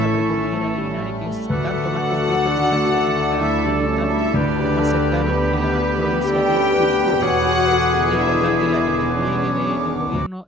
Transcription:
Already playing: A1 A2 A3 C#4 E4 A4 B4 C#5 E5 C#6
0.05 A4
0.29 C#4
0.53 A3
0.77 G3
1.02 C#4
1.26 A3
1.48 D2 D4 F#4 A4 B4 F#5 D6
1.73 A4
1.98 A4 B4
2.23 A4
2.46 D4 F#4
2.71 A3
2.94 A4
3.19 D4
3.41 A3 E4 E5
3.64 G3 D4 D5
3.86 C#4 D4 C#5
4.10 A3 E4 E5
4.34 D2 G3 B3 D4 G4 B4 D5 B5
4.58 G4
4.81 A4
5.04 G4
5.27 B3 D4 G4 B4
5.53 B3
5.78 G4
6.02 B4
6.26 D4 G4 A4 G5
6.53 C#4
6.74 D4 B4
6.99 B3
7.21 E1 E2 G#3 F#4 G#4 C#5 F#5 D6
7.47 G#4
7.67 B4
7.71 A4
7.93 G#4
8.15 D4 E4 G#4
8.19 E5
8.40 B3
8.62 A4 B4
8.90 B4
9.10 B3 C#4 D4 B4 C#5
9.39 C#4
9.58 G#4
9.63 D4
9.88 B3
10.08 D2 A3 D4 F#4
10.12 D2 D4 D5

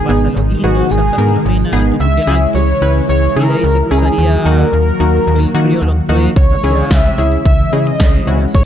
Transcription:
Already playing: B2 D#3 G#3 D#4 G#4
0.09 G#1 B3 D#4 G#4
0.36 G#1
0.64 G#1 B3 D#4 F#4 G#4
0.91 G#1 G#4
1.18 G#2 B3 D#4 A#4
1.45 G#1
1.73 G#1 B3 D#4 G#4
2.00 C#2 C#3 E3 E4 E5
2.27 C#2 C#4 E4 G#4
2.54 C#2 C#5
2.82 C#2 C#4 E4 B4
3.09 C#2 C#5
3.36 C#3 C#4 E4 G#4 A#4
3.64 C#2
3.91 C#2 C#4 E4 G#4
3.98 A#4
4.05 G#4
4.18 D#2 D#3 F#3 A#3 F#4
4.45 D#2 A#3 D#4 F#4 A#4
4.73 D#2
5.00 D#2 A#3 D#4 F#4
5.27 D#2
5.55 D#3 A#3 D#4 F#4
5.82 D#2
6.09 D#2 A#3 D#4 F#4
6.36 C#2 C#3 E3 G#3 E4 C#5, kick, closed hi-hat
6.63 C#2 C#4 E4 G#4, closed hi-hat
6.77 closed hi-hat
6.91 C#2 E5, kick, snare, closed hi-hat
7.18 C#2 C#4 E4 G#4, closed hi-hat
7.32 closed hi-hat
7.45 C#2 E5, kick, closed hi-hat
7.73 C#3 C#4 E4 G#4 D#5, closed hi-hat
7.80 E5
7.86 D#5, closed hi-hat
8.00 C#2, kick, snare, closed hi-hat
8.27 C#2 C#4 E4 F#4, closed hi-hat
8.41 closed hi-hat
8.54 G#1 B2 D#3 D#4 C#5, kick, closed hi-hat

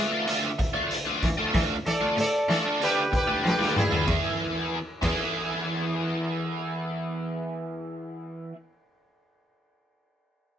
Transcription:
Already playing: D3 A3 D4 F4 E5
0.12 D3 A3 D4 F4
0.27 D3 A3 D4 F4, closed hi-hat
0.58 muted overdriven electric guitar stroke, kick, closed hi-hat
0.74 D3 A3 D4 F4
0.91 closed hi-hat
1.06 D3 A3 D4 F4
1.23 E3, kick, closed hi-hat
1.38 D3 A3 D4 F4
1.54 D3 E3 A3 D4 F4, kick, closed hi-hat
1.86 E3 A4 D5, closed hi-hat
2.01 D3 A3 D4 F4
2.17 A2 A4 D5, muted overdriven electric guitar stroke, closed hi-hat
2.49 D3 E3 A3 D4 F4 A4 D5, closed hi-hat
2.65 D3 A3 D4 F4
2.80 D3 A3 D4 F4 G4, closed hi-hat
2.84 B4
3.12 G4, muted overdriven electric guitar stroke, kick, closed hi-hat
3.16 B4
3.27 D3 A3 D4 F4
3.44 F3 G4, snare
3.48 B4
3.59 D3 A3 D4 F4, snare
3.76 E4 G#4, mid tom
3.91 D3 A3 D4 F4, floor tom
4.07 E2 E3 B3 E4, kick, ride
4.11 G#4
5.02 E2 E3 B3 E4 G#4, kick, ride

